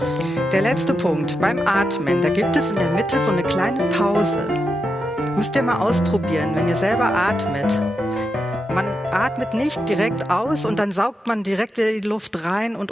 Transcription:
0.01 0.18 D3 medium
0.01 0.23 B4 medium
0.19 0.36 E3 medium
0.37 0.53 C3 medium
0.37 1.37 C5 medium
0.55 0.71 D3 medium
0.71 0.88 E3 medium
0.89 1.05 F3 medium
1.06 1.22 E3 medium
1.23 1.40 D3 medium
1.40 1.61 F3 medium
1.40 1.61 D4 medium
1.57 1.74 D5 medium
1.74 1.95 G3 medium
1.74 1.95 E4 medium
1.74 1.96 A#4 medium
2.08 2.30 F3 medium
2.08 2.29 F4 medium
2.08 2.25 C5 medium
2.27 2.43 D5 medium
2.42 2.64 E3 medium
2.42 2.59 G4 medium
2.42 2.64 E5 medium
2.58 2.76 A4 medium
2.76 2.99 C3 medium
2.76 2.94 A#4 medium
2.76 2.98 D5 medium
2.94 3.11 G4 medium
3.12 3.34 D3 medium
3.12 3.29 A4 medium
3.12 3.34 C5 medium
3.28 3.46 A#4 medium
3.44 3.67 C#3 medium
3.44 3.62 A4 medium
3.44 3.67 C#5 medium
3.63 3.80 G4 medium
3.79 4.01 F3 medium
3.79 3.97 E4 medium
3.79 4.01 D5 medium
3.99 4.15 F4 medium
4.14 4.36 E3 medium
4.14 4.32 G4 medium
4.14 4.37 E5 medium
4.33 4.50 A4 medium
4.49 4.71 D3 medium
4.49 4.67 F4 medium
4.49 5.51 F5 medium
4.67 4.84 G4 medium
4.83 5.06 C3 medium
4.83 5.01 A4 medium
5.01 5.19 A#4 medium
5.18 5.40 D3 medium
5.18 5.36 A4 medium
5.37 5.54 G4 medium
5.55 5.72 C3 medium
5.55 6.57 E4 medium
5.55 5.77 A4 medium
5.71 5.89 A2 medium
5.89 6.11 F2 medium
5.89 6.11 B4 medium
6.23 6.41 G2 medium
6.23 6.46 C5 medium
6.40 6.58 A2 medium
6.57 6.80 B2 medium
6.57 6.80 F4 medium
6.57 6.75 D5 medium
6.74 6.92 E5 medium
6.91 7.14 A2 medium
6.91 7.14 G4 medium
6.91 7.10 F5 medium
7.10 7.28 D5 medium
7.27 7.50 G2 medium
7.27 7.50 A4 medium
7.27 7.46 E5 medium
7.46 7.63 F5 medium
7.63 7.85 G#2 medium
7.63 7.97 B4 medium
7.63 7.81 E5 medium
7.82 7.99 D5 medium
7.98 8.21 A2 medium
7.98 8.16 B4 medium
8.16 8.34 C5 medium
8.34 8.56 B2 medium
8.34 8.51 D5 medium
8.52 8.69 E5 medium
8.69 9.72 C3 medium
8.69 9.73 A4 medium
8.69 8.87 C5 medium
8.87 9.04 D5 medium
9.05 9.22 E5 medium
9.20 9.38 F5 medium
9.39 9.57 E5 medium
9.57 9.74 D5 medium
9.76 9.92 E3 medium
9.76 10.78 G4 medium
9.76 10.78 E5 medium
9.93 10.10 E3 medium
10.10 10.32 C3 medium
10.45 10.63 D3 medium
10.64 10.81 E3 medium

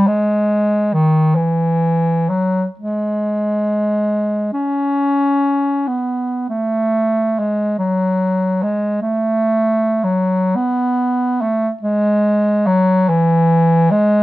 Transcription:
0.07 0.95 G#3 medium
0.94 1.37 D#3 medium
1.35 2.31 E3 medium
2.29 2.65 F#3 medium
2.79 4.50 G#3 medium
4.53 5.89 C#4 medium
5.87 6.48 B3 medium
6.49 7.40 A3 medium
7.39 7.78 G#3 medium
7.78 8.64 F#3 medium
8.63 9.01 G#3 medium
9.02 10.05 A3 medium
10.04 10.57 F#3 medium
10.56 11.43 B3 medium
11.41 11.70 A3 medium
11.82 12.68 G#3 medium
12.66 13.10 F#3 medium
13.09 13.92 E3 medium
13.91 14.22 G#3 medium

